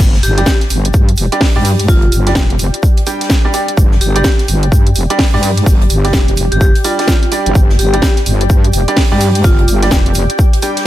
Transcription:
0.00 G1 G4, crash, shaker
0.14 snare
0.23 G1 G4, open hi-hat, shaker
0.38 G3 D4 G4 D5, closed hi-hat
0.46 kick, snare, shaker
0.61 snare, closed hi-hat
0.70 G1, open hi-hat, shaker
0.80 D5
0.85 closed hi-hat
0.94 G2, kick, shaker
1.06 G5, closed hi-hat
1.16 F1, open hi-hat, shaker
1.32 G3 D4 G4 D5, closed hi-hat
1.41 kick, snare, open hi-hat
1.56 G2 G3 D4 G4 D5
1.65 open hi-hat, shaker
1.79 closed hi-hat
1.88 G1 F4, kick, shaker
2.02 closed hi-hat
2.12 G1, open hi-hat, shaker
2.27 G3 D4 G4 D5, snare, closed hi-hat
2.35 F1, kick, snare, shaker
2.50 closed hi-hat
2.59 open hi-hat, shaker
2.74 closed hi-hat
2.83 kick, shaker
2.97 closed hi-hat
3.06 G3 D4 G4 G5, open hi-hat, shaker
3.21 snare, closed hi-hat
3.30 kick, snare, shaker
3.45 G3 D4 G4 D5
3.53 G3 D4 G4 D5, open hi-hat, shaker
3.68 closed hi-hat
3.77 G1, kick, shaker
3.92 snare
4.01 G1 G4, open hi-hat, shaker
4.16 G3 D4 G4 D5, closed hi-hat
4.24 kick, snare, shaker
4.39 snare, closed hi-hat
4.48 G1, open hi-hat, shaker
4.63 closed hi-hat
4.72 G2, kick, shaker
4.87 closed hi-hat
4.95 F1, open hi-hat, shaker
5.10 G3 D4 G4 D5, closed hi-hat
5.19 kick, snare, open hi-hat
5.34 G2 G3 D4 G4 D5
5.43 open hi-hat, shaker
5.57 closed hi-hat
5.66 G1, kick, shaker
5.82 closed hi-hat
5.90 G1, open hi-hat, shaker
6.05 G3 D4 G4 D5, snare, closed hi-hat
6.13 F1, kick, snare, shaker
6.28 closed hi-hat
6.37 open hi-hat, shaker
6.52 G1 G4, closed hi-hat
6.61 G4, kick, shaker
6.75 closed hi-hat
6.84 G3 D4 F4 G4 D5, open hi-hat, shaker
6.99 G3 D4 G4 D5, snare, closed hi-hat
7.08 kick, snare, shaker
7.23 closed hi-hat
7.32 G3 D4 G4 D5, open hi-hat, shaker
7.46 G1, closed hi-hat
7.55 G1, kick, shaker
7.70 snare
7.79 G1 G4, open hi-hat, shaker
7.94 G3 D4 G4 D5, closed hi-hat
8.02 kick, snare, shaker
8.17 snare, closed hi-hat
8.26 G1, open hi-hat, shaker
8.41 closed hi-hat
8.50 G2, kick, shaker
8.64 closed hi-hat
8.73 F1, open hi-hat, shaker
8.88 G3 D4 G4 D5, closed hi-hat
8.97 kick, snare, open hi-hat
9.12 G2 G3 D4 G4 D5
9.20 open hi-hat, shaker
9.35 closed hi-hat
9.44 G1 F4, kick, shaker
9.59 closed hi-hat
9.68 G1, open hi-hat, shaker
9.83 G3 D4 G4 D5, snare, closed hi-hat
9.91 F1, kick, snare, shaker
10.06 closed hi-hat
10.14 open hi-hat, shaker
10.30 closed hi-hat
10.39 kick, shaker
10.53 closed hi-hat
10.62 G3 D4 G4 G5, open hi-hat, shaker
10.77 snare, closed hi-hat

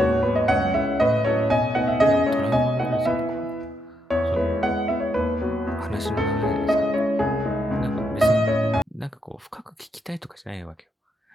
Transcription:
Already playing: D#2 C#5
0.00 F#4
0.23 F#3 B3 F#4 B4
0.35 D#5
0.48 C#2 C#5 F#5
0.74 G#3 C#4 E4 C#5 E5
1.00 A2 B4 D#5
1.25 F#3 C#4 E4 A4 C#5
1.50 B2 D#5 G#5
1.75 A3 B3 D#4 F#5
1.88 E5
2.00 C#3 G#4 D#5
2.26 G#3 E4 A4 C#5
2.52 B2 D#5 G#5
2.79 A3 B3 D#4 F#5
2.92 D#5
3.05 E3 B3 E4 B4 E5
4.10 E2 C#5
4.36 G#3 B3 E4 B4
4.63 G#3 B3 E4 F#5
4.88 G#3 B3 E4 E5
5.00 C#5
5.14 D#2 B4
5.42 F#3 B3 F#4
5.67 E2
5.92 G#3 B3 E4
6.05 G#4
6.17 C#2 A4
6.43 G#3 C#4 E4 G#4
6.68 G#3 C#4 E4 D#5
6.94 G#3 C#4 E4 C#5
7.19 C2 G#4
7.45 G#3 D#4
7.71 C#2
7.98 G#3 C#4 E4
8.21 A2 D#5
8.47 A3 C#4 E4 C#5
8.74 F#2 G#5

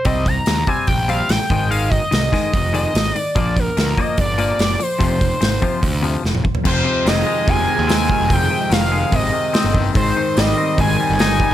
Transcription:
0.05 C2 C3 G3 C4 D#5, kick, open hi-hat
0.26 C3 G3 A#5, kick, open hi-hat
0.46 D#2 C3 G3, snare, open hi-hat
0.67 C3 G3 C4 G#5, kick, open hi-hat
0.87 A#1 C3 G3 G5, kick, open hi-hat
1.08 C3 G3 C4 F5, open hi-hat
1.29 A1 C3 G3 G5, snare, open hi-hat
1.50 G#1 G#2 D#3 G#3, kick, open hi-hat
1.69 G#2 D#3 G#3 F5, open hi-hat
1.90 G#2 D#3 D#5, kick, open hi-hat
2.11 C2 G#2 D#3, snare, open hi-hat
2.32 G#2 D#3 G#3, kick, snare, open hi-hat
2.53 F1 G#2, kick, open hi-hat
2.73 G#2 D#3 G#3 D#5, open hi-hat
2.94 G#1 G#2 D#3, snare, open hi-hat
3.16 G#2 D#3 D5, open hi-hat
3.35 A#1 A#2 F3 A#3 D5, kick, open hi-hat
3.56 A#2 F3 A#4, kick, open hi-hat
3.77 D2 A#2 F3, snare, open hi-hat
3.97 A#2 F3 A#3 D#5, kick, open hi-hat
4.18 G1 A#2 F3 D5, kick, open hi-hat
4.38 A#2 F3 A#3 D5, open hi-hat
4.59 F#1 A#2 F3, snare, open hi-hat
4.79 A#2 F3 C5, open hi-hat
4.99 F1 F2 C3 F3, kick, open hi-hat
5.19 F2 C3, kick, open hi-hat
5.41 G#1 F2 C3, snare, open hi-hat
5.62 F2 C3 F3, kick, open hi-hat
5.82 D2 F2 C3, kick, open hi-hat
6.02 F2 C3 F3, open hi-hat
6.23 F1 F2 C3, snare
6.35 mid tom
6.44 F2 C3, kick
6.55 floor tom
6.64 F1 F2 G#3 C4 F4 C5, kick, crash
6.84 C3
7.06 F1 D#3 D#5, snare, open hi-hat
7.26 G#3
7.46 F1 C3 G#5, kick, open hi-hat
7.67 D#3
7.79 D#2
7.87 C4 G#5, snare, open hi-hat
8.08 D#3, kick
8.20 F1
8.29 F1 F2 G5, kick, open hi-hat
8.50 C3
8.70 F1 D#3 F5, snare, open hi-hat
8.92 G#3
9.12 G#1 C3 D#5, kick, open hi-hat
9.33 D#3
9.53 C4, snare, open hi-hat
9.64 G1
9.73 D#3, kick
9.94 G#1 G#2 D#3 C4 D#4 C5 D#5, kick, open hi-hat
10.16 D#3
10.37 G#1 G3 D#5, snare, open hi-hat
10.58 C4
10.78 G#1 D#3 G#5, kick, open hi-hat
11.00 G3
11.10 G1
11.19 D#4 G#5, snare, open hi-hat
11.40 G3, kick
11.50 G#1

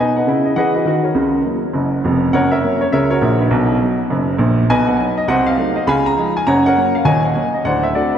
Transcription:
Already playing: B2
0.00 D#4 B4 D#5 G#5
0.16 B4 D#5 F#5
0.27 C#3 E4
0.45 D#5
0.56 E3 G#4 B4 D#5 F#5
0.74 F#4 B4 D#5
0.85 D#3 F#4
1.03 F#4 A#4 C#5
1.15 C#2 C#3
1.45 F#3 A#3 E4
1.73 F#1 F#2
2.04 F1 F2
2.33 F#1 F#2 A#4 C#5 F#5
2.51 A#4 C#5 E5
2.63 F#3 A#3 C#4
2.81 C#5
2.92 C#2 C#3 A#4 C#5 E5
3.10 F#4 A#4 C#5
3.22 A#1 A#2
3.40 D#4 F#4 B4
3.50 B1 B2
3.81 F#3 B3 D#4
4.10 F#1 F#2
4.38 A#1 A#2
4.70 B1 B2 B4 D#5 G#5
4.87 B4 D#5 F#5
4.99 F#3 B3 D#4
5.17 D#5
5.28 C2 C3 C5 D#5 F#5
5.46 F5
5.58 F#3 A3 D#4
5.76 D#5
5.87 C#2 C#3 F5 G#5 B5
6.06 A#5
6.17 F3 G#3 D#4
6.37 G#5
6.47 F#1 F#2 C#5 F#5 A#5
6.66 A#4 C#5 F#5
6.77 F#3 A#3 C#4
6.95 F5
7.05 D#1 D#2 C#5 D#5 G#5
7.25 C#5 D#5 F#5
7.35 F#3 A#3 C#4
7.54 D#5
7.65 D1 D2 C5 D5 F#5
7.83 E5
7.95 A3 C4 D4 F#4 A4 D5
8.15 B4

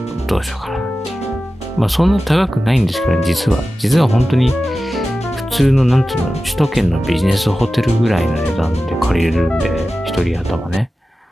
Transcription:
Already playing: A#3 D4 F4 A4
0.06 muted upright bass stroke, snare
0.18 C2 A#3 D4 E4 G4, brush sweep, kick, snare
0.35 kick
0.47 snare, hi-hat pedal
0.63 A#1 C4 A4
0.75 G1, brush sweep, kick
1.04 A#3 G4, snare, hi-hat pedal
1.21 A3 C4 E4 G4, snare
1.32 F1, brush sweep, kick
1.60 A3 C4 E4 G4, snare, hi-hat pedal
1.89 C2, brush sweep, kick
2.06 A3 C4 E4 A4, kick
2.19 snare, hi-hat pedal
2.47 B1 A3 C#4 D4 F#4, brush sweep, kick
2.76 D2, snare, hi-hat pedal
2.93 E4 C#5, snare
3.04 E2
3.22 snare
3.33 D4 B4, snare, hi-hat pedal
3.50 A2 F#3 B3 C#4 E4, kick, crash
3.61 A2, brush sweep, kick, snare
3.90 G#2 G3 A#3 C4 D4 F4, kick, snare, hi-hat pedal
4.07 D#3 F#3 A3 B3 C4 C#4 E4, snare
4.19 F#2 E3 C#4, brush sweep, kick, snare
4.28 G#3 E4
4.37 C#4 A4
4.46 E2 E4, kick, snare, hi-hat pedal
4.51 C#5
4.62 D#4, snare
4.68 B4
4.74 C2 E4 A#4, brush sweep, kick, snare
4.91 G3 A#3 C4 D4 E4 A4, snare
5.03 A#1 A#3 G4, kick, snare, hi-hat pedal
5.20 A3 F4, snare
5.32 A1 G3, brush sweep, kick, snare
5.36 E4
5.50 D3 A#3
5.59 G1, kick, snare, hi-hat pedal
5.77 snare
5.88 F1 C4 G4, brush sweep, kick, snare
6.07 C4 A4
6.17 G1 F3 A3 C4 E4 F4 G4, kick, snare, hi-hat pedal
6.34 snare
6.45 F1 C4 A4, brush sweep, kick, snare
6.63 muted upright bass stroke, snare
6.74 A1, kick, snare, hi-hat pedal
6.93 D#3 A#3 C4 D4 A#4
7.03 C2 D#4 A#4, brush sweep, kick, snare
7.21 D#4 C5
7.31 D#2 C4 A4, kick, snare, hi-hat pedal
7.48 snare
7.59 F2 D#4, brush sweep, kick, snare
7.64 C5
7.88 A2 F3 A3 C4 D#4 G4, kick, snare, hi-hat pedal
8.05 snare
8.16 A#2 F3 A#3 C4 D4 F4 G4 C5, brush sweep, kick, snare
8.26 snare
8.33 F4 D5, muted upright bass stroke, snare
8.45 G2 D4, kick, snare, hi-hat pedal
8.49 A#4
8.63 snare
8.74 D2 F4 C5, brush sweep, kick, snare
8.91 F3 A#3 C4 D4 G4
9.02 A#1, kick, snare, hi-hat pedal
9.13 G1
9.20 F1, snare
9.31 A1 E4 C#5, brush sweep, kick, snare
9.46 G4 E5
9.59 F1 G3 A3 C#4 E4 A4 C#5, kick, snare, hi-hat pedal
9.77 snare
9.88 G1 G4 E5, brush sweep, kick, snare
10.05 G3 A3 C#4 E4 A4
10.16 A1, kick, snare, hi-hat pedal
10.34 snare
10.44 D2 F3 C4 D4 E4 A4, brush sweep, kick, snare
10.72 A#1 F3 C4 D4 E4 A4, kick, snare, hi-hat pedal

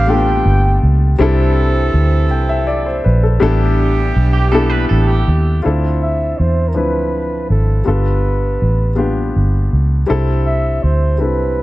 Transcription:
Already playing: A1 D3 G3 B3 D4 F4 G4 A4 F5
0.07 G3 A3 D4 F4 A4 G5
0.14 B3
0.46 G1
0.83 C#2
1.19 C2 E3 G3 C4 D4 E4 A4
1.94 D2
2.31 C2 G5
2.49 E5
2.67 D5
2.86 C5
3.04 A#1 B4
3.23 A4
3.40 A1 E3 G3 B3 D4 E4 G4 A4
4.16 B1
4.33 G4
4.52 G3 B3 D4 E4 A4
4.70 B4
4.89 A1 A4
5.07 G4
5.28 D#2
5.62 D2 C4 D4 E4 F4 A4
6.02 E5
6.39 E2 C5
6.68 A#4
6.74 D2 F3 C4 D4 E4 B4
7.50 G#1 A4
7.85 G1 G3 B3 D4 F4 A4 B4
8.62 A1
8.95 G3 B3 D4 F4 G4
9.36 G1
9.73 C#2
10.06 G3 C4 D4 E4 A4
10.11 C2
10.46 E5
10.83 D2 C5
11.18 C2 G3 C4 D4 E4 A4 B4

